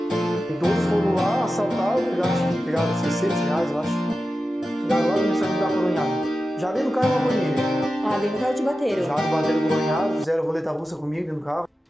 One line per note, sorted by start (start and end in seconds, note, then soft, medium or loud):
0.10 0.37 A#2 medium
0.10 0.37 F3 medium
0.10 0.37 A3 medium
0.10 0.36 D4 medium
0.10 0.35 F4 medium
0.36 0.64 A3 soft
0.36 0.64 D4 soft
0.36 0.63 F4 medium
0.64 1.16 F2 medium
0.64 1.16 C3 medium
0.64 1.17 D#3 medium
0.64 1.18 A#3 medium
0.64 1.17 C4 medium
0.64 1.18 F4 medium
1.17 1.70 F2 medium
1.17 1.71 C3 medium
1.17 1.69 D#3 medium
1.17 1.70 A#3 medium
1.17 1.70 C4 medium
1.17 1.72 F4 medium
1.70 1.97 D#3 medium
1.70 1.97 A#3 medium
1.70 1.97 C4 medium
1.70 1.96 F4 medium
1.97 2.23 D#3 soft
1.97 2.23 A#3 medium
1.97 2.23 C4 medium
1.97 2.23 F4 medium
2.23 2.50 F2 medium
2.23 2.50 C3 medium
2.23 2.50 D#3 medium
2.23 2.51 A#3 medium
2.23 2.50 C4 loud
2.23 2.49 F4 medium
2.50 2.76 D#3 soft
2.50 2.76 A#3 soft
2.50 2.77 C4 medium
2.50 2.77 F4 medium
2.76 3.03 A#2 medium
2.76 3.03 F3 medium
2.76 3.03 A#3 medium
2.76 3.02 D4 loud
2.76 3.02 F4 medium
3.03 3.28 A#2 medium
3.03 3.28 F3 medium
3.03 3.29 A#3 medium
3.03 3.29 D4 medium
3.03 3.29 F4 medium
3.29 3.56 A#2 medium
3.29 3.57 F3 medium
3.29 3.57 A#3 medium
3.29 3.57 D4 loud
3.29 3.56 F4 medium
3.57 3.83 A#3 soft
3.57 3.83 D4 medium
3.57 3.84 F4 medium
3.83 4.10 F3 medium
3.83 4.10 A#3 medium
3.83 4.10 D4 medium
3.83 4.09 F4 medium
4.10 4.65 A#3 soft
4.10 4.63 D4 medium
4.10 4.61 F4 medium
4.63 4.89 A#3 soft
4.63 4.90 D4 soft
4.63 4.90 F4 medium
4.89 5.16 D#3 medium
4.89 5.16 A#3 medium
4.89 5.15 D#4 loud
4.89 5.15 G4 loud
5.16 5.41 D#3 medium
5.16 5.42 A#3 medium
5.16 5.43 D#4 medium
5.16 5.43 G4 medium
5.43 5.70 D#3 medium
5.43 5.70 A#3 loud
5.43 5.69 D#4 medium
5.43 5.68 G4 medium
5.69 5.95 A#3 medium
5.69 5.96 D#4 medium
5.69 5.96 G4 medium
5.96 6.23 D#3 medium
5.96 6.23 A#3 medium
5.96 6.23 D#4 medium
5.96 6.22 G4 medium
6.23 6.77 A#3 soft
6.23 6.77 D#4 medium
6.23 6.75 G4 medium
6.75 7.03 A#3 soft
6.75 7.03 D#4 medium
6.75 7.02 G4 medium
7.02 7.29 C3 medium
7.02 7.29 D#3 medium
7.02 7.29 C4 medium
7.02 7.29 D4 medium
7.02 7.28 G4 medium
7.29 7.55 C3 medium
7.29 7.56 D#3 medium
7.29 7.56 C4 medium
7.29 7.57 D4 medium
7.29 7.56 G4 medium
7.57 7.83 C3 medium
7.57 7.83 D#3 medium
7.57 7.83 C4 medium
7.57 7.82 D4 loud
7.57 7.81 G4 medium
7.82 8.09 C4 soft
7.82 8.10 D4 medium
7.82 8.09 G4 medium
8.09 8.36 D#3 medium
8.09 8.37 C4 medium
8.09 8.37 D4 medium
8.09 8.35 G4 medium
8.36 8.91 C4 medium
8.36 8.90 D4 soft
8.36 8.89 G4 medium
8.90 9.16 A#3 medium
8.90 9.16 D#4 medium
8.90 9.16 G4 medium
9.17 9.43 D#3 medium
9.17 9.43 A#3 loud
9.17 9.43 D#4 loud
9.17 9.42 G4 loud
9.43 9.68 D#3 medium
9.43 9.69 A#3 medium
9.43 9.69 D#4 medium
9.43 9.70 G4 medium
9.69 9.96 D#3 medium
9.69 9.96 A#3 medium
9.69 9.97 D#4 medium
9.69 9.95 G4 medium
9.96 10.22 A#3 soft
9.96 10.22 D#4 soft
9.96 10.23 G4 medium